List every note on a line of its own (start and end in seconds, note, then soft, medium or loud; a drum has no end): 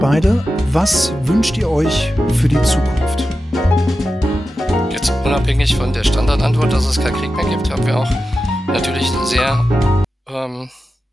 0.00 0.19 D#2 medium
0.00 0.11 D#3 medium
0.00 0.10 G#3 medium
0.00 0.11 C#4 medium
0.00 0.11 F#4 medium
0.00 0.13 D#5 medium
0.00 high tom medium
0.13 high tom medium
0.23 0.44 F#2 medium
0.23 kick medium
0.23 crash medium
0.45 0.57 D#3 medium
0.45 0.57 G#3 medium
0.45 0.57 C#4 medium
0.45 0.57 F#4 medium
0.45 muted upright bass stroke soft
0.58 0.91 C#2 medium
0.58 hi-hat pedal medium
0.58 ride medium
0.81 0.93 D#5 medium
0.81 ride soft
0.92 1.25 D#2 medium
0.92 1.13 C#3 medium
0.92 1.13 F#3 medium
0.92 1.13 C4 medium
0.92 1.13 F4 medium
0.92 1.15 C#5 medium
0.92 ride medium
1.26 1.37 D#2 medium
1.26 1.47 C#3 medium
1.26 1.47 F#3 medium
1.26 1.48 C4 medium
1.26 1.48 F4 medium
1.26 ride medium
1.37 1.47 C#2 medium
1.48 1.59 A#1 medium
1.48 ride soft
1.59 1.93 C#2 medium
1.59 ride medium
1.84 1.94 D#3 medium
1.84 1.94 G#3 medium
1.84 1.95 C#4 medium
1.84 1.95 F#4 medium
1.84 1.95 D#5 medium
1.93 2.27 G#1 medium
1.93 hi-hat pedal medium
1.93 ride medium
2.00 2.12 C#5 medium
2.17 2.28 F3 medium
2.17 2.28 A#3 medium
2.17 2.28 D#4 medium
2.17 2.28 G#4 medium
2.17 kick medium
2.28 2.61 A#1 medium
2.28 ride medium
2.40 snare soft
2.51 2.65 D#4 medium
2.51 2.62 F#4 medium
2.51 2.64 D#5 medium
2.51 snare soft
2.56 2.65 A#4 medium
2.62 2.95 C2 medium
2.62 3.15 D#3 soft
2.62 3.15 G#3 soft
2.62 3.15 C#4 soft
2.62 2.67 F#4 medium
2.62 hi-hat pedal medium
2.62 ride medium
2.68 2.98 F#4 medium
2.68 2.98 C#5 medium
2.68 2.98 D#5 medium
2.68 2.98 F#5 medium
2.85 ride soft
2.95 3.29 C#2 medium
2.95 ride medium
3.01 3.31 F4 medium
3.01 3.32 A#4 medium
3.01 3.31 C#5 medium
3.01 3.31 F5 medium
3.19 snare medium
3.30 3.63 D#2 medium
3.30 ride medium
3.53 3.65 F#3 medium
3.53 3.65 C4 medium
3.53 3.65 F4 medium
3.53 3.65 A#4 medium
3.53 3.67 D#5 medium
3.53 3.67 F#5 medium
3.53 snare medium
3.57 3.67 F#4 medium
3.57 3.67 C#5 medium
3.64 3.98 F2 medium
3.70 4.00 G#4 medium
3.70 4.00 G#5 loud
3.77 snare medium
3.87 snare medium
3.99 4.20 F#2 medium
3.99 snare medium
3.99 hi-hat pedal medium
4.05 4.35 F#4 medium
4.05 4.35 C#5 medium
4.05 4.35 D#5 medium
4.05 4.35 F#5 medium
4.22 4.33 D#3 medium
4.22 4.33 G#3 medium
4.22 4.33 C#4 medium
4.22 4.34 D#4 medium
4.22 kick medium
4.22 crash medium
4.33 4.67 D#2 medium
4.46 snare soft
4.57 4.70 F#4 medium
4.57 4.70 C#5 medium
4.57 4.70 D#5 medium
4.57 4.70 F#5 medium
4.57 snare soft
4.67 4.89 F2 medium
4.67 4.89 F3 medium
4.67 4.89 A#3 medium
4.67 4.89 D#4 medium
4.67 4.89 G#4 medium
4.67 hi-hat pedal medium
4.67 ride medium
4.73 5.03 A#4 medium
4.73 5.03 F5 medium
4.73 5.03 F#5 medium
4.73 5.03 A#5 loud
4.90 muted upright bass stroke soft
4.90 ride soft
5.02 5.36 C2 medium
5.02 snare soft
5.02 ride medium
5.07 5.37 F4 medium
5.07 5.37 A#4 medium
5.07 5.37 C#5 medium
5.07 5.37 F5 medium
5.25 5.36 D#3 medium
5.25 5.36 G#3 medium
5.25 5.36 C#4 medium
5.25 5.36 F#4 medium
5.25 kick medium
5.37 5.69 A#1 medium
5.37 ride medium
5.59 kick medium
5.70 6.03 F#1 loud
5.70 5.91 C#3 medium
5.70 5.91 F#3 medium
5.70 5.91 C4 medium
5.70 5.91 F4 medium
5.70 ride medium
6.04 6.38 G#1 medium
6.04 6.57 D#3 medium
6.04 6.57 G#3 medium
6.04 6.58 C#4 medium
6.04 6.58 F4 medium
6.04 snare soft
6.04 hi-hat pedal medium
6.04 ride medium
6.27 kick medium
6.27 ride medium
6.38 6.72 A#1 medium
6.38 ride medium
6.61 6.73 D#3 medium
6.61 6.73 G#3 medium
6.61 6.73 C#4 medium
6.61 6.73 F#4 medium
6.61 ride medium
6.73 7.06 C#2 loud
6.73 hi-hat pedal medium
6.95 7.40 D#3 medium
6.95 7.40 G#3 medium
6.95 7.40 C#4 medium
6.95 7.40 F#4 medium
6.95 ride soft
7.07 7.41 D#2 medium
7.07 ride medium
7.14 7.32 C#6 medium
7.34 7.44 C6 medium
7.42 7.75 F#2 medium
7.42 7.62 D#3 medium
7.42 7.62 G#3 medium
7.42 7.63 C#4 medium
7.42 7.63 F#4 medium
7.42 snare soft
7.42 ride medium
7.48 7.59 A#5 medium
7.64 kick medium
7.76 8.09 A#2 medium
7.76 7.97 D#3 medium
7.76 7.97 G#3 medium
7.76 7.97 C#4 medium
7.76 7.97 F#4 medium
7.76 ride medium
8.02 8.12 F5 medium
8.10 8.43 G#2 medium
8.10 snare soft
8.10 hi-hat pedal medium
8.10 ride medium
8.15 8.34 F#5 medium
8.33 8.46 G#5 medium
8.33 kick medium
8.33 ride soft
8.43 8.77 F#2 medium
8.43 ride medium
8.48 8.68 A#5 loud
8.68 9.11 C#3 medium
8.68 9.11 C4 medium
8.68 9.11 F4 medium
8.68 9.11 F#4 medium
8.68 8.80 C#5 medium
8.78 9.12 F2 medium
8.78 9.02 F5 medium
8.78 hi-hat pedal medium
8.78 ride medium
9.01 9.14 A#5 medium
9.01 snare medium
9.01 ride medium
9.13 9.46 C#2 medium
9.13 9.33 C#3 medium
9.13 9.33 F#3 medium
9.13 9.33 C4 medium
9.13 9.33 F4 medium
9.13 9.36 C6 medium
9.13 snare soft
9.13 ride medium
9.35 9.48 D#6 loud
9.35 kick medium
9.47 9.80 A#1 medium
9.47 ride medium
9.51 9.71 C#6 medium
9.70 10.04 D#3 medium
9.70 10.04 G#3 medium
9.70 10.04 C#4 medium
9.70 10.04 F#4 medium
9.70 9.83 F5 medium
9.81 10.04 F#1 loud
9.81 hi-hat pedal medium
9.81 ride medium
9.86 10.04 A#5 loud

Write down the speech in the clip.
beide. Was wünscht ihr euch für die Zukunft? Jetzt unabhängig von der Standardantwort, dass es keinen Krieg mehr gibt, haben wir auch natürlich sehr ähm,